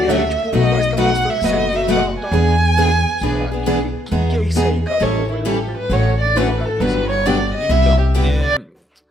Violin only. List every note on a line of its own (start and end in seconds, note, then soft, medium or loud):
0.00 0.11 D5 medium
0.09 0.54 E5 medium
0.56 0.96 D#5 loud
1.01 1.32 F#5 medium
1.30 1.46 E5 medium
1.45 1.77 D#5 medium
1.76 1.89 E5 medium
1.92 2.04 F#5 medium
2.19 3.64 G#5 medium
4.87 5.04 D#5 medium
5.03 5.30 C#5 medium
5.31 5.49 E4 soft
5.48 5.76 G4 medium
5.77 5.94 B4 medium
5.93 6.20 C#5 medium
6.21 6.39 D5 loud
6.37 6.67 B4 medium
6.65 6.83 A4 medium
6.81 7.10 B4 medium
7.10 7.28 C#5 medium
7.26 7.54 D5 medium
7.55 7.72 D#5 medium
7.71 7.99 E5 medium
8.01 8.17 G4 soft
8.15 8.43 B4 medium
8.44 8.57 D5 loud